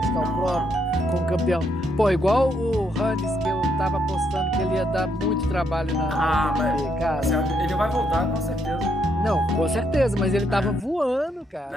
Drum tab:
HH |xxxxxxxx|xxxxxxxx|xxxxxxxx|xxxxxxxx|
SD |r---r--r|--r--r--|r---r--r|--r--r--|
BD |o--oo--o|o--oo--o|o--oo--o|o--oo--o|

HH |xxxxxxxx|xxxxxxxx|
SD |r---r--r|--r--r--|
BD |o--oo--o|o--oo--o|